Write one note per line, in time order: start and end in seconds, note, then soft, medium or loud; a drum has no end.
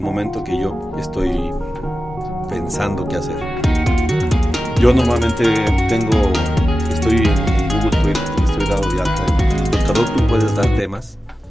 0.03 3.60 D#2 medium
0.03 3.60 C#3 medium
0.03 0.92 D#3 medium
0.03 0.21 D#4 medium
0.03 3.60 F#4 medium
0.03 0.67 F#5 loud
0.26 0.44 F4 medium
0.48 1.61 F#3 medium
0.48 0.66 F#4 medium
0.70 1.83 A#3 medium
0.70 0.89 G#4 medium
0.70 0.92 F5 medium
0.93 1.82 D#3 medium
0.93 1.25 A#4 medium
0.93 1.15 D#5 medium
1.16 2.29 C#4 medium
1.16 1.80 C#5 medium
1.27 1.36 F#4 medium
1.38 1.56 G#4 medium
1.61 1.79 A#4 medium
1.83 2.72 D#3 medium
1.83 2.15 A#4 medium
1.83 2.47 F#5 loud
2.17 2.49 F#4 medium
2.28 3.41 F#3 medium
2.51 3.64 A#3 medium
2.51 2.69 G#4 medium
2.51 2.72 F5 medium
2.73 3.62 D#3 loud
2.73 3.06 A#4 medium
2.73 2.95 D#5 medium
2.96 3.64 C#4 medium
2.96 3.60 C#5 medium
3.08 3.39 G#4 medium
3.41 3.60 F#4 medium
3.64 3.85 D#2 loud
3.64 7.21 D#3 medium
3.64 4.53 D#3 medium
3.64 7.21 C#4 medium
3.64 3.82 D#4 medium
3.64 7.21 F#4 medium
3.64 4.05 F#5 loud
3.64 kick loud
3.64 closed hi-hat medium
3.75 closed hi-hat medium
3.86 4.11 D#2 loud
3.86 4.05 F4 medium
3.86 kick medium
3.86 closed hi-hat medium
3.98 closed hi-hat medium
4.09 4.22 D#3 loud
4.09 5.22 F#3 medium
4.09 4.27 F#4 medium
4.09 closed hi-hat medium
4.20 4.31 D#2 loud
4.20 closed hi-hat soft
4.31 4.53 D#2 loud
4.31 5.45 A#3 medium
4.31 4.50 G#4 medium
4.31 4.53 F5 medium
4.31 kick loud
4.31 closed hi-hat medium
4.43 closed hi-hat medium
4.54 5.43 D#3 medium
4.54 4.86 A#4 medium
4.54 4.75 D#5 medium
4.54 snare loud
4.54 closed hi-hat medium
4.65 closed hi-hat medium
4.76 5.31 D#2 loud
4.76 5.90 C#4 medium
4.76 5.40 C#5 medium
4.76 kick loud
4.76 closed hi-hat medium
4.88 4.97 F#4 medium
4.99 5.18 G#4 medium
4.99 closed hi-hat soft
5.05 closed hi-hat soft
5.11 closed hi-hat medium
5.16 closed hi-hat medium
5.22 5.40 A#4 medium
5.22 closed hi-hat medium
5.29 closed hi-hat medium
5.37 closed hi-hat soft
5.44 6.33 D#3 loud
5.44 5.76 A#4 medium
5.44 6.08 F#5 loud
5.44 closed hi-hat medium
5.55 closed hi-hat medium
5.67 5.88 F#2 loud
5.67 kick medium
5.67 closed hi-hat medium
5.78 6.10 F#4 medium
5.78 closed hi-hat medium
5.89 7.02 F#3 medium
5.89 closed hi-hat medium
6.01 closed hi-hat soft
6.12 6.55 D#2 loud
6.12 7.25 A#3 medium
6.12 6.30 G#4 medium
6.12 6.33 F5 medium
6.12 kick loud
6.12 closed hi-hat medium
6.23 closed hi-hat medium
6.34 7.24 D#3 loud
6.34 6.67 A#4 medium
6.34 6.56 D#5 medium
6.34 snare loud
6.34 closed hi-hat medium
6.46 closed hi-hat medium
6.57 7.22 D#2 loud
6.57 7.25 C#4 medium
6.57 7.21 C#5 medium
6.57 kick loud
6.57 closed hi-hat medium
6.68 7.00 G#4 medium
6.80 closed hi-hat soft
6.85 closed hi-hat soft
6.91 closed hi-hat medium
6.97 closed hi-hat medium
7.02 7.21 F#4 medium
7.02 closed hi-hat medium
7.10 closed hi-hat medium
7.17 closed hi-hat soft
7.25 7.47 G#1 loud
7.25 8.13 D#3 loud
7.25 10.80 G#3 medium
7.25 10.80 B3 medium
7.25 10.80 D#4 medium
7.25 7.43 G#4 loud
7.25 7.88 F5 loud
7.25 kick loud
7.25 closed hi-hat medium
7.36 closed hi-hat medium
7.47 7.91 G#1 loud
7.47 7.66 F#4 medium
7.47 kick medium
7.47 closed hi-hat medium
7.59 closed hi-hat medium
7.70 8.83 G#3 medium
7.70 7.88 G#4 medium
7.70 closed hi-hat medium
7.81 closed hi-hat soft
7.92 8.14 G#1 loud
7.92 9.05 B3 medium
7.92 8.11 A#4 medium
7.92 8.14 D#5 medium
7.92 kick loud
7.92 closed hi-hat medium
8.04 closed hi-hat medium
8.15 9.04 D#3 loud
8.15 8.47 B4 medium
8.15 8.36 C#5 medium
8.15 snare loud
8.15 closed hi-hat medium
8.26 closed hi-hat medium
8.38 9.24 G#1 loud
8.38 9.51 D#4 medium
8.38 8.75 B4 medium
8.38 kick loud
8.38 closed hi-hat medium
8.49 8.58 G#4 medium
8.60 8.79 A#4 loud
8.60 closed hi-hat soft
8.66 closed hi-hat soft
8.71 closed hi-hat medium
8.77 closed hi-hat medium
8.83 9.01 B4 medium
8.83 closed hi-hat medium
8.90 closed hi-hat medium
8.98 closed hi-hat soft
9.05 9.94 D#3 medium
9.05 9.37 B4 loud
9.05 9.69 F5 loud
9.05 closed hi-hat medium
9.16 closed hi-hat medium
9.28 9.71 G#1 loud
9.28 kick medium
9.28 closed hi-hat medium
9.39 9.71 F#4 medium
9.39 kick loud
9.39 closed hi-hat medium
9.50 10.63 G#3 medium
9.50 closed hi-hat medium
9.58 closed hi-hat medium
9.65 closed hi-hat medium
9.73 9.95 G#1 loud
9.73 10.80 B3 medium
9.73 9.91 G#4 medium
9.73 9.94 D#5 medium
9.73 kick loud
9.73 snare loud
9.73 closed hi-hat medium
9.73 open hi-hat medium
9.80 closed hi-hat medium
9.88 closed hi-hat medium
9.95 10.80 D#3 medium
9.95 10.27 A#4 medium
9.95 10.17 C#5 medium
9.95 snare loud
9.95 closed hi-hat medium
10.07 closed hi-hat medium
10.18 10.61 G#2 loud
10.18 10.80 D#4 medium
10.18 10.80 B4 medium
10.18 kick loud
10.18 closed hi-hat medium
10.29 10.61 G#4 medium
10.41 closed hi-hat medium
10.48 closed hi-hat medium
10.56 closed hi-hat soft
10.63 10.80 G#2 loud
10.63 10.80 F#4 medium
10.63 kick medium
10.63 closed hi-hat medium